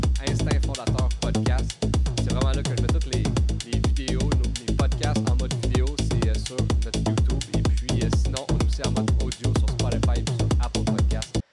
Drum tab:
HH |xxoxxxoxxxoxxxox|xxoxxxoxxxoxxxox|xxoxxxoxxxoxxxox|xxoxxxoxxxoxxxox|
T2 |--o----o----o---|-o----o----o----|----o----o----o-|---o----o----o--|
BD |o---o---o---o---|o---o---o---o---|o---o---o---o---|o---o---o---o---|

HH |xxoxxxoxxxoxxxox|xxoxxxoxxxoxxxox|
T2 |--o----o----o---|-o----o----o----|
BD |o---o---o---o---|o---o---o---o---|